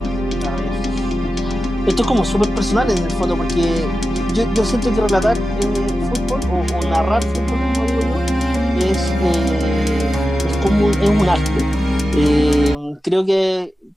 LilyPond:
<<
  \new Staff \with { instrumentName = "Ambient pad" } { \time 4/4 \key f \minor \tempo 4 = 113 << { f'1~ | f'1~ | f'1 | <c' f''>1~ |
<c' f''>1 | <c' ees'' aes''>1 | } \\ { g'1~ | g'1~ | g'1 | c''1 |
bes'1~ | bes'1 | } >> }
  \new Staff \with { instrumentName = "Cello" } { \clef bass \time 4/4 \key f \minor r1 | r1 | r1 | aes2 c'4 r8 c'8 |
bes8 aes8 g4 aes4 des4 | ees2 g4 aes4 | }
  \new Staff \with { instrumentName = "Felt piano" } { \clef bass \time 4/4 \key f \minor c'16 g'16 f16 f16 g16 aes16 c'16 g'16 f16 f16 g16 aes16 c'16 g'16 f16 f16 | g16 aes16 c'16 g'16 f16 f16 g16 aes16 c'16 g'16 f16 f16 g16 aes16 c'16 g'16 | f16 f16 g16 aes16 c'16 g'16 f16 f16 g16 aes16 c'16 g'16 f16 f16 g16 aes16 | f16 f16 aes16 des'16 des'16 aes'16 f16 f16 aes16 des'16 des'16 aes'16 f16 f16 aes16 des'16 |
des'16 aes'16 f16 f16 aes16 des'16 des'16 aes'16 f16 f16 aes16 des'16 des'16 aes'16 f16 f16 | aes16 c'16 c'16 aes'16 ees16 ees16 aes16 c'16 c'16 aes'16 ees16 ees16 aes16 c'16 c'16 aes'16 | }
  \new Staff \with { instrumentName = "Analog synth bass" } { \clef bass \time 4/4 \key f \minor f,,1~ | f,,1~ | f,,1 | des,1~ |
des,1 | c,1 | }
  \new DrumStaff \with { instrumentName = "Drums" } \drummode { \time 4/4 hh8 hh16 hh16 hh8 hh16 hh16 hh8 hh16 hh16 hh8 hh16 hh16 | hh8 hh16 hh16 hh8 hh16 hh16 hh8 hh16 hh16 hh8 hh16 hh16 | hh8 hh16 hh16 hh8 hh16 hh16 hh8 hh16 hh16 hh8 hh16 hh16 | hh8 hh16 hh16 hh8 hh16 hh16 hh8 hh16 hh16 hh8 hh16 hh16 |
hh8 hh16 hh16 hh8 hh16 hh16 hh8 hh16 hh16 hh8 hh16 hh16 | hh8 hh16 hh16 hh8 hh16 hh16 hh8 hh16 hh16 hh8 hh16 hh16 | }
>>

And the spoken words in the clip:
a ver, esto es como súper personal en el fondo, porque yo, yo siento que relatar eh, fútbol o, narrar fútbol, como lo digo yo, es, eh, es como un, es un arte. Eh, creo que